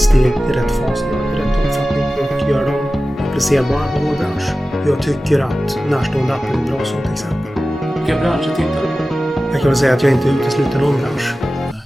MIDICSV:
0, 0, Header, 1, 6, 480
1, 0, Start_track
1, 0, Key_signature, -5, "minor"
1, 0, Tempo, 514580
1, 1288, Time_signature, 4, 2, 24, 8
1, 10927, End_track
2, 0, Start_track
2, 0, Title_t, "Flugelhorn"
2, 0, Program_c, 0, 56
2, 0, Note_on_c, 0, 68, 79
2, 345, Note_off_c, 0, 68, 0
2, 355, Note_on_c, 0, 70, 91
2, 789, Note_off_c, 0, 70, 0
2, 833, Note_on_c, 0, 72, 112
2, 1311, Note_on_c, 0, 73, 104
2, 1325, Note_off_c, 0, 72, 0
2, 2020, Note_off_c, 0, 73, 0
2, 2024, Note_on_c, 0, 73, 107
2, 2939, Note_off_c, 0, 73, 0
2, 7056, Note_on_c, 0, 66, 85
2, 7537, Note_on_c, 0, 75, 102
2, 7551, Note_off_c, 0, 66, 0
2, 8014, Note_off_c, 0, 75, 0
2, 8018, Note_on_c, 0, 73, 93
2, 8491, Note_on_c, 0, 70, 99
2, 8505, Note_off_c, 0, 73, 0
2, 8967, Note_on_c, 0, 68, 85
2, 8981, Note_off_c, 0, 70, 0
2, 9151, Note_off_c, 0, 68, 0
2, 9160, Note_on_c, 0, 70, 60
2, 9224, Note_on_c, 0, 68, 92
2, 9238, Note_off_c, 0, 70, 0
2, 10656, Note_off_c, 0, 68, 0
2, 10927, End_track
3, 0, Start_track
3, 0, Title_t, "String section"
3, 0, Program_c, 1, 48
3, 0, Note_on_c, 1, 68, 85
3, 0, Note_on_c, 1, 80, 109
3, 784, Note_off_c, 1, 80, 0
3, 785, Note_off_c, 1, 68, 0
3, 1053, Note_on_c, 1, 77, 113
3, 1054, Note_on_c, 1, 65, 100
3, 2697, Note_off_c, 1, 77, 0
3, 2698, Note_off_c, 1, 65, 0
3, 2961, Note_on_c, 1, 66, 104
3, 2962, Note_on_c, 1, 78, 108
3, 4848, Note_off_c, 1, 66, 0
3, 4848, Note_off_c, 1, 78, 0
3, 5120, Note_on_c, 1, 68, 90
3, 5124, Note_on_c, 1, 80, 92
3, 6771, Note_off_c, 1, 68, 0
3, 6774, Note_off_c, 1, 80, 0
3, 7035, Note_on_c, 1, 58, 76
3, 7038, Note_on_c, 1, 66, 81
3, 7040, Note_on_c, 1, 75, 86
3, 8925, Note_off_c, 1, 58, 0
3, 8927, Note_off_c, 1, 66, 0
3, 8927, Note_off_c, 1, 75, 0
3, 8965, Note_on_c, 1, 68, 73
3, 8965, Note_on_c, 1, 73, 88
3, 8969, Note_on_c, 1, 58, 79
3, 10613, Note_off_c, 1, 68, 0
3, 10613, Note_off_c, 1, 73, 0
3, 10615, Note_off_c, 1, 58, 0
3, 10650, Note_on_c, 1, 60, 86
3, 10650, Note_on_c, 1, 77, 95
3, 10651, Note_on_c, 1, 68, 81
3, 10927, Note_off_c, 1, 60, 0
3, 10927, Note_off_c, 1, 68, 0
3, 10927, Note_off_c, 1, 77, 0
3, 10927, End_track
4, 0, Start_track
4, 0, Title_t, "Grand piano"
4, 0, Program_c, 2, 0
4, 0, Control_c, 2, 64, 127
4, 0, Note_on_c, 2, 53, 87
4, 0, Note_on_c, 2, 58, 69
4, 0, Note_on_c, 2, 61, 75
4, 0, Note_on_c, 2, 68, 85
4, 558, Note_off_c, 2, 53, 0
4, 558, Note_on_c, 2, 53, 80
4, 563, Note_off_c, 2, 58, 0
4, 563, Note_on_c, 2, 58, 69
4, 569, Note_off_c, 2, 61, 0
4, 569, Note_on_c, 2, 61, 64
4, 572, Note_off_c, 2, 68, 0
4, 572, Note_on_c, 2, 68, 81
4, 1012, Note_off_c, 2, 53, 0
4, 1014, Note_off_c, 2, 58, 0
4, 1017, Note_off_c, 2, 61, 0
4, 1019, Note_off_c, 2, 68, 0
4, 1040, Note_on_c, 2, 53, 79
4, 1043, Note_on_c, 2, 56, 74
4, 1049, Note_on_c, 2, 66, 75
4, 1050, Note_on_c, 2, 61, 77
4, 1062, Control_c, 2, 64, 0
4, 1112, Note_on_c, 2, 68, 88
4, 1113, Note_off_c, 2, 66, 0
4, 1230, Control_c, 2, 64, 127
4, 1818, Note_off_c, 2, 53, 0
4, 1819, Note_off_c, 2, 56, 0
4, 1823, Note_off_c, 2, 61, 0
4, 1854, Note_off_c, 2, 68, 0
4, 2478, Note_on_c, 2, 53, 70
4, 2481, Note_on_c, 2, 56, 64
4, 2485, Note_on_c, 2, 61, 70
4, 2492, Note_on_c, 2, 68, 89
4, 2931, Note_off_c, 2, 53, 0
4, 2933, Note_off_c, 2, 56, 0
4, 2935, Note_off_c, 2, 61, 0
4, 2938, Note_off_c, 2, 68, 0
4, 2959, Note_on_c, 2, 54, 96
4, 2964, Note_on_c, 2, 61, 94
4, 2972, Note_on_c, 2, 63, 88
4, 2975, Note_on_c, 2, 68, 81
4, 2982, Control_c, 2, 64, 0
4, 3033, Note_on_c, 2, 70, 110
4, 3036, Note_off_c, 2, 68, 0
4, 3127, Control_c, 2, 64, 127
4, 3737, Note_off_c, 2, 54, 0
4, 3740, Note_off_c, 2, 61, 0
4, 3744, Note_off_c, 2, 63, 0
4, 3775, Note_off_c, 2, 70, 0
4, 4397, Note_on_c, 2, 54, 84
4, 4403, Note_on_c, 2, 61, 81
4, 4405, Note_on_c, 2, 63, 74
4, 4413, Note_on_c, 2, 70, 96
4, 4852, Note_off_c, 2, 54, 0
4, 4854, Note_off_c, 2, 61, 0
4, 4855, Note_off_c, 2, 63, 0
4, 4860, Note_off_c, 2, 70, 0
4, 5124, Note_on_c, 2, 56, 80
4, 5130, Note_on_c, 2, 61, 70
4, 5134, Note_on_c, 2, 66, 73
4, 5137, Note_on_c, 2, 70, 94
4, 5139, Control_c, 2, 64, 0
4, 5311, Control_c, 2, 64, 127
4, 5732, Note_off_c, 2, 56, 0
4, 5735, Note_off_c, 2, 61, 0
4, 5737, Note_off_c, 2, 66, 0
4, 5739, Note_off_c, 2, 70, 0
4, 6321, Note_on_c, 2, 56, 86
4, 6326, Note_on_c, 2, 66, 80
4, 6328, Note_on_c, 2, 61, 81
4, 6337, Note_on_c, 2, 72, 102
4, 6774, Note_off_c, 2, 56, 0
4, 6776, Note_off_c, 2, 66, 0
4, 6777, Note_off_c, 2, 61, 0
4, 6782, Note_off_c, 2, 72, 0
4, 7045, Note_on_c, 2, 54, 69
4, 7049, Note_on_c, 2, 61, 62
4, 7050, Note_on_c, 2, 63, 63
4, 7057, Note_on_c, 2, 66, 81
4, 7062, Control_c, 2, 64, 0
4, 7244, Control_c, 2, 64, 127
4, 7431, Note_off_c, 2, 54, 0
4, 7433, Note_off_c, 2, 61, 0
4, 7433, Note_off_c, 2, 63, 0
4, 7437, Note_off_c, 2, 66, 0
4, 7656, Note_on_c, 2, 53, 68
4, 7661, Note_on_c, 2, 61, 60
4, 7665, Note_on_c, 2, 63, 58
4, 7669, Note_on_c, 2, 66, 74
4, 7725, Note_off_c, 2, 53, 0
4, 7728, Note_off_c, 2, 61, 0
4, 7730, Note_off_c, 2, 63, 0
4, 7732, Note_off_c, 2, 66, 0
4, 7759, Note_on_c, 2, 65, 62
4, 7763, Note_on_c, 2, 61, 56
4, 7766, Note_on_c, 2, 63, 60
4, 7776, Note_on_c, 2, 66, 76
4, 8370, Note_off_c, 2, 65, 0
4, 8372, Note_off_c, 2, 61, 0
4, 8373, Note_off_c, 2, 63, 0
4, 8378, Note_off_c, 2, 66, 0
4, 8960, Note_on_c, 2, 53, 66
4, 8964, Note_on_c, 2, 58, 63
4, 8966, Note_on_c, 2, 61, 64
4, 8975, Note_on_c, 2, 68, 85
4, 8981, Control_c, 2, 64, 0
4, 9169, Control_c, 2, 64, 127
4, 9348, Note_off_c, 2, 53, 0
4, 9350, Note_off_c, 2, 58, 0
4, 9351, Note_off_c, 2, 61, 0
4, 9356, Note_off_c, 2, 68, 0
4, 9584, Note_on_c, 2, 53, 66
4, 9587, Note_on_c, 2, 58, 63
4, 9591, Note_on_c, 2, 61, 62
4, 9599, Note_on_c, 2, 68, 83
4, 9649, Note_off_c, 2, 53, 0
4, 9651, Note_off_c, 2, 58, 0
4, 9653, Note_off_c, 2, 61, 0
4, 9657, Note_off_c, 2, 68, 0
4, 9687, Note_on_c, 2, 53, 67
4, 9691, Note_on_c, 2, 58, 64
4, 9694, Note_on_c, 2, 61, 63
4, 9696, Note_on_c, 2, 68, 81
4, 10293, Note_off_c, 2, 53, 0
4, 10296, Note_off_c, 2, 58, 0
4, 10297, Note_off_c, 2, 61, 0
4, 10298, Note_off_c, 2, 68, 0
4, 10640, Note_on_c, 2, 53, 102
4, 10643, Note_on_c, 2, 60, 91
4, 10652, Note_on_c, 2, 63, 100
4, 10657, Note_on_c, 2, 68, 111
4, 10660, Control_c, 2, 64, 0
4, 10812, Control_c, 2, 64, 127
4, 10927, Note_off_c, 2, 53, 0
4, 10927, Note_off_c, 2, 60, 0
4, 10927, Note_off_c, 2, 63, 0
4, 10927, Note_off_c, 2, 68, 0
4, 10927, End_track
5, 0, Start_track
5, 0, Title_t, "String section"
5, 0, Program_c, 3, 48
5, 0, Note_on_c, 3, 49, 64
5, 0, Note_on_c, 3, 56, 70
5, 0, Note_on_c, 3, 58, 62
5, 0, Note_on_c, 3, 65, 81
5, 1011, Note_off_c, 3, 58, 0
5, 1059, Note_on_c, 3, 61, 60
5, 2935, Note_off_c, 3, 56, 0
5, 2939, Note_off_c, 3, 65, 0
5, 2955, Note_off_c, 3, 61, 0
5, 2976, Note_on_c, 3, 58, 65
5, 2977, Note_on_c, 3, 63, 78
5, 2980, Note_on_c, 3, 54, 63
5, 5111, Note_off_c, 3, 58, 0
5, 5112, Note_off_c, 3, 63, 0
5, 5113, Note_off_c, 3, 54, 0
5, 5131, Note_on_c, 3, 56, 64
5, 5134, Note_on_c, 3, 66, 77
5, 5138, Note_on_c, 3, 58, 68
5, 7015, Note_off_c, 3, 49, 0
5, 7032, Note_off_c, 3, 56, 0
5, 7033, Note_off_c, 3, 66, 0
5, 7033, Note_on_c, 3, 49, 73
5, 7035, Note_off_c, 3, 58, 0
5, 7035, Note_on_c, 3, 63, 69
5, 7036, Note_on_c, 3, 54, 65
5, 7040, Note_on_c, 3, 77, 81
5, 8942, Note_off_c, 3, 49, 0
5, 8943, Note_off_c, 3, 63, 0
5, 8944, Note_off_c, 3, 54, 0
5, 8945, Note_off_c, 3, 77, 0
5, 8966, Note_on_c, 3, 58, 63
5, 8971, Note_on_c, 3, 49, 73
5, 8971, Note_on_c, 3, 56, 61
5, 8972, Note_on_c, 3, 65, 77
5, 10630, Note_off_c, 3, 58, 0
5, 10633, Note_off_c, 3, 49, 0
5, 10633, Note_off_c, 3, 56, 0
5, 10646, Note_on_c, 3, 60, 61
5, 10650, Note_on_c, 3, 56, 61
5, 10652, Note_on_c, 3, 51, 67
5, 10927, Note_off_c, 3, 51, 0
5, 10927, Note_off_c, 3, 56, 0
5, 10927, Note_off_c, 3, 60, 0
5, 10927, Note_off_c, 3, 65, 0
5, 10927, End_track
6, 0, Start_track
6, 0, Title_t, "Slap bass"
6, 0, Program_c, 4, 36
6, 94, Note_on_c, 4, 46, 88
6, 189, Note_off_c, 4, 46, 0
6, 229, Note_on_c, 4, 46, 101
6, 303, Note_off_c, 4, 46, 0
6, 335, Note_on_c, 4, 34, 83
6, 507, Note_off_c, 4, 34, 0
6, 575, Note_on_c, 4, 46, 82
6, 746, Note_off_c, 4, 46, 0
6, 816, Note_on_c, 4, 34, 83
6, 987, Note_off_c, 4, 34, 0
6, 1051, Note_on_c, 4, 37, 94
6, 1398, Note_off_c, 4, 37, 0
6, 1528, Note_on_c, 4, 49, 89
6, 1702, Note_off_c, 4, 49, 0
6, 1773, Note_on_c, 4, 37, 96
6, 1945, Note_off_c, 4, 37, 0
6, 2018, Note_on_c, 4, 49, 85
6, 2112, Note_off_c, 4, 49, 0
6, 2150, Note_on_c, 4, 49, 87
6, 2224, Note_off_c, 4, 49, 0
6, 2250, Note_on_c, 4, 37, 99
6, 2423, Note_off_c, 4, 37, 0
6, 2493, Note_on_c, 4, 49, 97
6, 2665, Note_off_c, 4, 49, 0
6, 2738, Note_on_c, 4, 37, 95
6, 2908, Note_off_c, 4, 37, 0
6, 2974, Note_on_c, 4, 30, 87
6, 3319, Note_off_c, 4, 30, 0
6, 3455, Note_on_c, 4, 42, 88
6, 3626, Note_off_c, 4, 42, 0
6, 3690, Note_on_c, 4, 30, 101
6, 3863, Note_off_c, 4, 30, 0
6, 3930, Note_on_c, 4, 42, 98
6, 4027, Note_off_c, 4, 42, 0
6, 4064, Note_on_c, 4, 42, 89
6, 4140, Note_off_c, 4, 42, 0
6, 4173, Note_on_c, 4, 30, 89
6, 4345, Note_off_c, 4, 30, 0
6, 4411, Note_on_c, 4, 42, 92
6, 4584, Note_off_c, 4, 42, 0
6, 4654, Note_on_c, 4, 30, 86
6, 4826, Note_off_c, 4, 30, 0
6, 4891, Note_on_c, 4, 31, 79
6, 5064, Note_off_c, 4, 31, 0
6, 5134, Note_on_c, 4, 32, 103
6, 5306, Note_off_c, 4, 32, 0
6, 5371, Note_on_c, 4, 44, 86
6, 5544, Note_off_c, 4, 44, 0
6, 5612, Note_on_c, 4, 32, 97
6, 5784, Note_off_c, 4, 32, 0
6, 5853, Note_on_c, 4, 44, 93
6, 5949, Note_off_c, 4, 44, 0
6, 5992, Note_on_c, 4, 44, 81
6, 6066, Note_off_c, 4, 44, 0
6, 6096, Note_on_c, 4, 39, 85
6, 6267, Note_off_c, 4, 39, 0
6, 6335, Note_on_c, 4, 44, 96
6, 6507, Note_off_c, 4, 44, 0
6, 6570, Note_on_c, 4, 32, 97
6, 6667, Note_off_c, 4, 32, 0
6, 6711, Note_on_c, 4, 44, 92
6, 6785, Note_off_c, 4, 44, 0
6, 6814, Note_on_c, 4, 32, 86
6, 6910, Note_off_c, 4, 32, 0
6, 6945, Note_on_c, 4, 44, 85
6, 7021, Note_off_c, 4, 44, 0
6, 7053, Note_on_c, 4, 39, 92
6, 7225, Note_off_c, 4, 39, 0
6, 7293, Note_on_c, 4, 51, 81
6, 7389, Note_off_c, 4, 51, 0
6, 7425, Note_on_c, 4, 51, 94
6, 7501, Note_off_c, 4, 51, 0
6, 7535, Note_on_c, 4, 34, 98
6, 7775, Note_on_c, 4, 51, 93
6, 7789, Note_off_c, 4, 34, 0
6, 7947, Note_off_c, 4, 51, 0
6, 8011, Note_on_c, 4, 39, 94
6, 8184, Note_off_c, 4, 39, 0
6, 8248, Note_on_c, 4, 51, 100
6, 8346, Note_off_c, 4, 51, 0
6, 8386, Note_on_c, 4, 51, 96
6, 8462, Note_off_c, 4, 51, 0
6, 8495, Note_on_c, 4, 51, 105
6, 8667, Note_off_c, 4, 51, 0
6, 8734, Note_on_c, 4, 33, 87
6, 8906, Note_off_c, 4, 33, 0
6, 8977, Note_on_c, 4, 34, 100
6, 9148, Note_off_c, 4, 34, 0
6, 9213, Note_on_c, 4, 46, 91
6, 9309, Note_off_c, 4, 46, 0
6, 9347, Note_on_c, 4, 46, 96
6, 9422, Note_off_c, 4, 46, 0
6, 9456, Note_on_c, 4, 41, 94
6, 9628, Note_off_c, 4, 41, 0
6, 9695, Note_on_c, 4, 46, 95
6, 9867, Note_off_c, 4, 46, 0
6, 9941, Note_on_c, 4, 34, 101
6, 10110, Note_off_c, 4, 34, 0
6, 10177, Note_on_c, 4, 46, 88
6, 10272, Note_off_c, 4, 46, 0
6, 10308, Note_on_c, 4, 46, 93
6, 10383, Note_off_c, 4, 46, 0
6, 10415, Note_on_c, 4, 46, 95
6, 10586, Note_off_c, 4, 46, 0
6, 10657, Note_on_c, 4, 29, 85
6, 10927, Note_off_c, 4, 29, 0
6, 10927, End_track
0, 0, End_of_file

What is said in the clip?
steg, i rätt fasning, i rätt omfattning och göra dem applicerbara för vår bransch. Jag tycker att närstående appen är ett bra sådant exempel. Vilka branscher tittar du på? Jag kan väl säga att jag inte utesluter någon bransch. Nej.